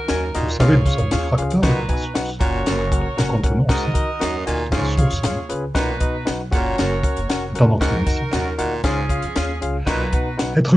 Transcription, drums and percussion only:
0.08 snare, closed hi-hat
0.35 snare, closed hi-hat
0.60 kick, snare, closed hi-hat
0.86 kick, closed hi-hat
0.98 closed hi-hat
1.11 snare, closed hi-hat
1.38 closed hi-hat
1.50 closed hi-hat
1.63 kick, snare, closed hi-hat
1.89 kick, closed hi-hat
2.15 snare, closed hi-hat
2.41 kick, closed hi-hat
2.66 snare, closed hi-hat
2.92 kick, closed hi-hat
3.18 snare, closed hi-hat
3.44 kick, closed hi-hat
3.69 kick, snare, closed hi-hat
3.95 kick, closed hi-hat
4.21 snare, closed hi-hat
4.47 snare, closed hi-hat
4.72 kick, snare, closed hi-hat
4.98 kick, closed hi-hat
5.11 closed hi-hat
5.23 snare, closed hi-hat
5.50 closed hi-hat
5.75 kick, snare, closed hi-hat
6.00 kick, closed hi-hat
6.27 snare, closed hi-hat
6.52 kick, snare, closed hi-hat
6.78 snare, closed hi-hat
7.03 kick, closed hi-hat
7.17 closed hi-hat
7.30 snare, closed hi-hat
7.55 closed hi-hat
7.81 kick, snare, closed hi-hat
8.07 kick, closed hi-hat
8.33 snare, closed hi-hat
8.59 closed hi-hat
8.84 kick, snare, closed hi-hat
9.09 kick, closed hi-hat
9.22 closed hi-hat
9.36 snare, closed hi-hat
9.62 closed hi-hat
9.87 kick, snare, closed hi-hat
10.13 kick, closed hi-hat
10.39 snare, closed hi-hat

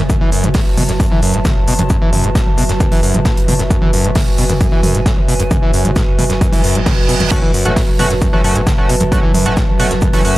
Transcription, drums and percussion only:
0.10 kick, closed hi-hat, mid tom, shaker
0.32 open hi-hat, shaker
0.44 closed hi-hat, mid tom
0.54 kick, snare, closed hi-hat, open hi-hat
0.77 mid tom, open hi-hat, shaker
0.89 snare, closed hi-hat
1.00 kick, closed hi-hat, shaker
1.11 mid tom
1.22 open hi-hat, shaker
1.34 closed hi-hat
1.45 kick, snare, closed hi-hat, mid tom, shaker
1.68 open hi-hat, shaker
1.79 closed hi-hat, mid tom
1.90 kick, closed hi-hat, shaker
2.13 mid tom, open hi-hat, shaker
2.24 closed hi-hat
2.35 kick, snare, closed hi-hat, shaker
2.47 mid tom
2.57 open hi-hat, shaker
2.69 snare, closed hi-hat
2.80 kick, closed hi-hat, mid tom, shaker
2.92 closed hi-hat, open hi-hat
3.03 open hi-hat, shaker
3.14 closed hi-hat, mid tom
3.25 kick, snare, closed hi-hat, shaker
3.37 closed hi-hat
3.48 mid tom, open hi-hat, shaker
3.59 snare, closed hi-hat
3.70 kick, closed hi-hat, shaker
3.82 mid tom
3.93 open hi-hat, shaker
4.04 closed hi-hat
4.15 kick, snare, closed hi-hat, mid tom, open hi-hat
4.37 open hi-hat, shaker
4.49 snare, closed hi-hat, mid tom
4.61 kick, closed hi-hat, shaker
4.83 mid tom, open hi-hat, shaker
4.95 closed hi-hat
5.06 kick, snare, closed hi-hat, shaker
5.17 mid tom
5.28 open hi-hat, shaker
5.40 closed hi-hat
5.51 kick, closed hi-hat, mid tom, shaker
5.74 open hi-hat, shaker
5.85 closed hi-hat, mid tom
5.96 kick, snare, closed hi-hat, shaker
6.19 mid tom, open hi-hat, shaker
6.30 snare, closed hi-hat
6.41 kick, closed hi-hat, shaker
6.53 closed hi-hat, mid tom, open hi-hat
6.64 open hi-hat, shaker
6.75 closed hi-hat
6.86 kick, snare, closed hi-hat, mid tom, open hi-hat
7.09 open hi-hat, shaker
7.20 snare, closed hi-hat, mid tom
7.31 kick, closed hi-hat, mid tom, crash, shaker
7.54 open hi-hat, shaker
7.65 closed hi-hat, mid tom
7.76 kick, snare, closed hi-hat, open hi-hat
7.99 mid tom, open hi-hat, shaker
8.10 snare, closed hi-hat
8.21 kick, closed hi-hat, shaker
8.33 mid tom
8.44 open hi-hat, shaker
8.56 closed hi-hat
8.67 kick, snare, closed hi-hat, mid tom, shaker
8.89 open hi-hat, shaker
9.00 closed hi-hat, mid tom
9.12 kick, closed hi-hat, shaker
9.34 mid tom, open hi-hat, shaker
9.46 closed hi-hat
9.57 kick, snare, closed hi-hat, shaker
9.68 mid tom
9.79 open hi-hat, shaker
9.91 snare, closed hi-hat
10.01 kick, closed hi-hat, mid tom, shaker
10.13 closed hi-hat, open hi-hat
10.25 open hi-hat, shaker

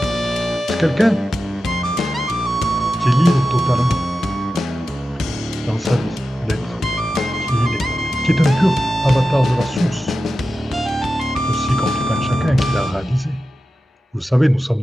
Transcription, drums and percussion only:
0.02 kick, crash
0.36 ride
0.68 snare, ride
1.00 ride
1.33 kick, ride
1.65 kick, ride
1.84 snare
1.97 snare, ride
2.30 ride
2.62 kick, ride
2.93 ride
3.25 snare, ride
3.58 ride
3.76 snare
3.91 kick, ride
4.23 kick, ride
4.55 snare, ride
4.87 ride
5.20 kick, crash
5.53 ride
5.85 snare, ride
6.17 ride
6.50 kick, ride
6.82 kick, ride
7.15 snare, ride
7.48 ride
7.80 kick, ride
8.13 ride
8.44 snare, ride
8.76 kick, ride
9.09 kick, snare
9.43 snare
9.60 snare
9.77 snare
10.08 snare
10.25 snare
10.39 kick, crash
10.72 kick, crash
10.88 crash
11.04 kick, crash
11.21 crash
11.36 kick, crash
11.53 crash
11.69 kick, crash
11.86 snare
12.01 high tom
12.16 mid tom
12.33 mid tom
12.48 floor tom
12.58 kick, snare, crash

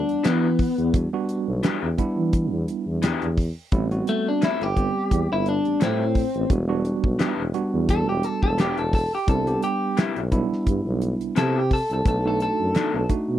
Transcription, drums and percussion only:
0.09 closed hi-hat
0.24 snare, closed hi-hat
0.59 kick, open hi-hat
0.78 closed hi-hat
0.94 kick, closed hi-hat
1.29 closed hi-hat
1.63 snare, closed hi-hat
1.98 kick, closed hi-hat
2.33 kick, closed hi-hat
2.68 closed hi-hat
3.03 snare, closed hi-hat
3.22 closed hi-hat
3.38 kick, open hi-hat
3.72 kick, closed hi-hat
3.91 closed hi-hat
4.07 closed hi-hat
4.42 snare, closed hi-hat
4.61 closed hi-hat
4.77 kick, closed hi-hat
5.11 kick, closed hi-hat
5.46 closed hi-hat
5.65 closed hi-hat
5.81 snare, closed hi-hat
6.15 kick, open hi-hat
6.34 closed hi-hat
6.50 kick, closed hi-hat
6.85 closed hi-hat
7.04 kick
7.19 snare, closed hi-hat
7.54 closed hi-hat
7.89 kick, closed hi-hat
8.23 closed hi-hat
8.43 kick
8.58 snare, closed hi-hat
8.78 closed hi-hat
8.93 kick, open hi-hat
9.28 kick, closed hi-hat
9.47 closed hi-hat
9.63 closed hi-hat
9.97 snare, closed hi-hat
10.16 closed hi-hat
10.32 kick, closed hi-hat
10.53 snare
10.67 kick, closed hi-hat
11.02 closed hi-hat
11.21 closed hi-hat
11.36 snare, closed hi-hat
11.71 kick, open hi-hat
11.90 closed hi-hat
12.06 kick, closed hi-hat
12.40 closed hi-hat
12.75 snare, closed hi-hat
13.09 kick, closed hi-hat

